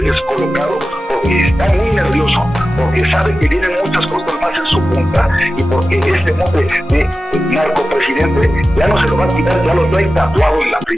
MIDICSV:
0, 0, Header, 1, 6, 480
1, 0, Start_track
1, 0, Tempo, 869565
1, 1888, Time_signature, 4, 2, 24, 8
1, 5985, End_track
2, 0, Start_track
2, 0, Title_t, "String section"
2, 0, Program_c, 0, 48
2, 0, Note_on_c, 0, 61, 76
2, 0, Note_on_c, 0, 77, 71
2, 0, Note_on_c, 0, 87, 86
2, 1872, Note_off_c, 0, 61, 0
2, 1872, Note_off_c, 0, 87, 0
2, 1885, Note_on_c, 0, 87, 82
2, 1886, Note_on_c, 0, 80, 70
2, 1888, Note_on_c, 0, 72, 74
2, 3788, Note_off_c, 0, 80, 0
2, 3789, Note_off_c, 0, 72, 0
2, 3812, Note_on_c, 0, 73, 76
2, 5705, Note_off_c, 0, 87, 0
2, 5711, Note_off_c, 0, 73, 0
2, 5728, Note_on_c, 0, 72, 78
2, 5728, Note_on_c, 0, 80, 70
2, 5729, Note_on_c, 0, 87, 85
2, 5985, Note_off_c, 0, 72, 0
2, 5985, Note_off_c, 0, 77, 0
2, 5985, Note_off_c, 0, 80, 0
2, 5985, Note_off_c, 0, 87, 0
2, 5985, End_track
3, 0, Start_track
3, 0, Title_t, "Flugelhorn"
3, 0, Program_c, 1, 56
3, 0, Note_on_c, 1, 72, 125
3, 425, Note_off_c, 1, 72, 0
3, 446, Note_on_c, 1, 70, 108
3, 905, Note_off_c, 1, 70, 0
3, 929, Note_on_c, 1, 68, 109
3, 1410, Note_on_c, 1, 66, 100
3, 1418, Note_off_c, 1, 68, 0
3, 1890, Note_on_c, 1, 63, 104
3, 1898, Note_off_c, 1, 66, 0
3, 3329, Note_off_c, 1, 63, 0
3, 3805, Note_on_c, 1, 66, 115
3, 4286, Note_on_c, 1, 70, 115
3, 4294, Note_off_c, 1, 66, 0
3, 4761, Note_off_c, 1, 70, 0
3, 4765, Note_on_c, 1, 70, 127
3, 5704, Note_off_c, 1, 70, 0
3, 5725, Note_on_c, 1, 68, 110
3, 5950, Note_off_c, 1, 68, 0
3, 5968, Note_on_c, 1, 68, 105
3, 5985, Note_off_c, 1, 68, 0
3, 5985, End_track
4, 0, Start_track
4, 0, Title_t, "FM electric piano"
4, 0, Program_c, 2, 5
4, 205, Note_on_c, 2, 51, 79
4, 208, Note_on_c, 2, 54, 72
4, 210, Note_on_c, 2, 61, 68
4, 213, Note_on_c, 2, 65, 86
4, 311, Note_off_c, 2, 51, 0
4, 313, Note_off_c, 2, 54, 0
4, 314, Note_off_c, 2, 61, 0
4, 316, Note_off_c, 2, 65, 0
4, 680, Note_on_c, 2, 51, 98
4, 686, Note_on_c, 2, 54, 88
4, 692, Note_on_c, 2, 61, 91
4, 698, Note_on_c, 2, 77, 110
4, 1870, Note_off_c, 2, 51, 0
4, 1873, Note_off_c, 2, 54, 0
4, 1876, Note_off_c, 2, 61, 0
4, 1879, Note_off_c, 2, 77, 0
4, 2123, Note_on_c, 2, 51, 75
4, 2126, Note_on_c, 2, 56, 67
4, 2129, Note_on_c, 2, 60, 68
4, 2132, Note_on_c, 2, 65, 80
4, 2231, Note_off_c, 2, 51, 0
4, 2232, Note_off_c, 2, 56, 0
4, 2234, Note_off_c, 2, 60, 0
4, 2235, Note_off_c, 2, 65, 0
4, 2600, Note_on_c, 2, 51, 98
4, 2605, Note_on_c, 2, 56, 94
4, 2611, Note_on_c, 2, 60, 91
4, 2616, Note_on_c, 2, 65, 105
4, 3790, Note_off_c, 2, 51, 0
4, 3793, Note_off_c, 2, 56, 0
4, 3796, Note_off_c, 2, 60, 0
4, 3798, Note_off_c, 2, 65, 0
4, 4043, Note_on_c, 2, 51, 79
4, 4045, Note_on_c, 2, 54, 71
4, 4048, Note_on_c, 2, 61, 69
4, 4050, Note_on_c, 2, 65, 85
4, 4150, Note_off_c, 2, 51, 0
4, 4151, Note_off_c, 2, 54, 0
4, 4153, Note_off_c, 2, 61, 0
4, 4154, Note_off_c, 2, 65, 0
4, 4517, Note_on_c, 2, 51, 98
4, 4523, Note_on_c, 2, 54, 91
4, 4529, Note_on_c, 2, 61, 93
4, 4534, Note_on_c, 2, 65, 108
4, 5709, Note_off_c, 2, 51, 0
4, 5712, Note_off_c, 2, 54, 0
4, 5715, Note_off_c, 2, 61, 0
4, 5717, Note_off_c, 2, 65, 0
4, 5963, Note_on_c, 2, 51, 73
4, 5966, Note_on_c, 2, 56, 72
4, 5968, Note_on_c, 2, 60, 72
4, 5985, Note_off_c, 2, 51, 0
4, 5985, Note_off_c, 2, 56, 0
4, 5985, Note_off_c, 2, 60, 0
4, 5985, End_track
5, 0, Start_track
5, 0, Title_t, "Slap bass"
5, 0, Program_c, 3, 36
5, 0, Note_on_c, 3, 39, 97
5, 68, Note_off_c, 3, 39, 0
5, 689, Note_on_c, 3, 39, 89
5, 1011, Note_off_c, 3, 39, 0
5, 1052, Note_on_c, 3, 37, 83
5, 1293, Note_off_c, 3, 37, 0
5, 1293, Note_on_c, 3, 34, 88
5, 1534, Note_off_c, 3, 34, 0
5, 1534, Note_on_c, 3, 39, 83
5, 1850, Note_off_c, 3, 39, 0
5, 2609, Note_on_c, 3, 41, 86
5, 2800, Note_off_c, 3, 41, 0
5, 2847, Note_on_c, 3, 41, 82
5, 2946, Note_off_c, 3, 41, 0
5, 3086, Note_on_c, 3, 41, 92
5, 3528, Note_off_c, 3, 41, 0
5, 3566, Note_on_c, 3, 41, 79
5, 3666, Note_off_c, 3, 41, 0
5, 3806, Note_on_c, 3, 39, 101
5, 3906, Note_off_c, 3, 39, 0
5, 4526, Note_on_c, 3, 39, 91
5, 4850, Note_off_c, 3, 39, 0
5, 4890, Note_on_c, 3, 37, 85
5, 5128, Note_off_c, 3, 37, 0
5, 5128, Note_on_c, 3, 34, 90
5, 5371, Note_off_c, 3, 34, 0
5, 5371, Note_on_c, 3, 39, 80
5, 5688, Note_off_c, 3, 39, 0
5, 5985, End_track
6, 0, Start_track
6, 0, Title_t, "Drums"
6, 96, Note_on_c, 9, 42, 36
6, 151, Note_off_c, 9, 42, 0
6, 211, Note_on_c, 9, 42, 78
6, 266, Note_off_c, 9, 42, 0
6, 338, Note_on_c, 9, 42, 52
6, 393, Note_off_c, 9, 42, 0
6, 451, Note_on_c, 9, 39, 116
6, 451, Note_on_c, 9, 42, 83
6, 506, Note_off_c, 9, 39, 0
6, 506, Note_off_c, 9, 42, 0
6, 691, Note_on_c, 9, 42, 83
6, 746, Note_off_c, 9, 42, 0
6, 815, Note_on_c, 9, 36, 102
6, 818, Note_on_c, 9, 42, 53
6, 870, Note_off_c, 9, 36, 0
6, 873, Note_off_c, 9, 42, 0
6, 929, Note_on_c, 9, 36, 117
6, 931, Note_on_c, 9, 42, 82
6, 984, Note_off_c, 9, 36, 0
6, 986, Note_off_c, 9, 42, 0
6, 1057, Note_on_c, 9, 42, 39
6, 1113, Note_off_c, 9, 42, 0
6, 1173, Note_on_c, 9, 42, 79
6, 1228, Note_off_c, 9, 42, 0
6, 1298, Note_on_c, 9, 42, 57
6, 1353, Note_off_c, 9, 42, 0
6, 1411, Note_on_c, 9, 39, 116
6, 1411, Note_on_c, 9, 42, 84
6, 1467, Note_off_c, 9, 39, 0
6, 1467, Note_off_c, 9, 42, 0
6, 1653, Note_on_c, 9, 42, 81
6, 1708, Note_off_c, 9, 42, 0
6, 1775, Note_on_c, 9, 42, 53
6, 1830, Note_off_c, 9, 42, 0
6, 1888, Note_on_c, 9, 36, 122
6, 1891, Note_on_c, 9, 42, 76
6, 1944, Note_off_c, 9, 36, 0
6, 1946, Note_off_c, 9, 42, 0
6, 2016, Note_on_c, 9, 42, 37
6, 2072, Note_off_c, 9, 42, 0
6, 2129, Note_on_c, 9, 42, 78
6, 2184, Note_off_c, 9, 42, 0
6, 2253, Note_on_c, 9, 42, 54
6, 2308, Note_off_c, 9, 42, 0
6, 2368, Note_on_c, 9, 39, 122
6, 2368, Note_on_c, 9, 42, 85
6, 2424, Note_off_c, 9, 39, 0
6, 2424, Note_off_c, 9, 42, 0
6, 2607, Note_on_c, 9, 42, 76
6, 2662, Note_off_c, 9, 42, 0
6, 2730, Note_on_c, 9, 42, 55
6, 2785, Note_off_c, 9, 42, 0
6, 2845, Note_on_c, 9, 42, 83
6, 2848, Note_on_c, 9, 36, 122
6, 2900, Note_off_c, 9, 42, 0
6, 2903, Note_off_c, 9, 36, 0
6, 2972, Note_on_c, 9, 42, 39
6, 3027, Note_off_c, 9, 42, 0
6, 3085, Note_on_c, 9, 42, 81
6, 3140, Note_off_c, 9, 42, 0
6, 3213, Note_on_c, 9, 42, 58
6, 3268, Note_off_c, 9, 42, 0
6, 3327, Note_on_c, 9, 39, 125
6, 3327, Note_on_c, 9, 42, 85
6, 3382, Note_off_c, 9, 39, 0
6, 3382, Note_off_c, 9, 42, 0
6, 3567, Note_on_c, 9, 42, 77
6, 3622, Note_off_c, 9, 42, 0
6, 3692, Note_on_c, 9, 42, 52
6, 3747, Note_off_c, 9, 42, 0
6, 3807, Note_on_c, 9, 36, 126
6, 3807, Note_on_c, 9, 42, 77
6, 3862, Note_off_c, 9, 36, 0
6, 3862, Note_off_c, 9, 42, 0
6, 3933, Note_on_c, 9, 42, 37
6, 3988, Note_off_c, 9, 42, 0
6, 4049, Note_on_c, 9, 42, 77
6, 4105, Note_off_c, 9, 42, 0
6, 4173, Note_on_c, 9, 42, 53
6, 4228, Note_off_c, 9, 42, 0
6, 4288, Note_on_c, 9, 39, 119
6, 4288, Note_on_c, 9, 42, 82
6, 4343, Note_off_c, 9, 39, 0
6, 4343, Note_off_c, 9, 42, 0
6, 4528, Note_on_c, 9, 42, 76
6, 4583, Note_off_c, 9, 42, 0
6, 4652, Note_on_c, 9, 36, 106
6, 4654, Note_on_c, 9, 42, 53
6, 4707, Note_off_c, 9, 36, 0
6, 4709, Note_off_c, 9, 42, 0
6, 4767, Note_on_c, 9, 36, 127
6, 4768, Note_on_c, 9, 42, 81
6, 4823, Note_off_c, 9, 36, 0
6, 4823, Note_off_c, 9, 42, 0
6, 4896, Note_on_c, 9, 42, 38
6, 4951, Note_off_c, 9, 42, 0
6, 5009, Note_on_c, 9, 42, 80
6, 5064, Note_off_c, 9, 42, 0
6, 5134, Note_on_c, 9, 42, 56
6, 5189, Note_off_c, 9, 42, 0
6, 5250, Note_on_c, 9, 39, 122
6, 5250, Note_on_c, 9, 42, 81
6, 5305, Note_off_c, 9, 39, 0
6, 5305, Note_off_c, 9, 42, 0
6, 5488, Note_on_c, 9, 42, 77
6, 5543, Note_off_c, 9, 42, 0
6, 5615, Note_on_c, 9, 42, 51
6, 5670, Note_off_c, 9, 42, 0
6, 5728, Note_on_c, 9, 36, 120
6, 5728, Note_on_c, 9, 42, 74
6, 5783, Note_off_c, 9, 36, 0
6, 5783, Note_off_c, 9, 42, 0
6, 5856, Note_on_c, 9, 42, 37
6, 5911, Note_off_c, 9, 42, 0
6, 5985, End_track
0, 0, End_of_file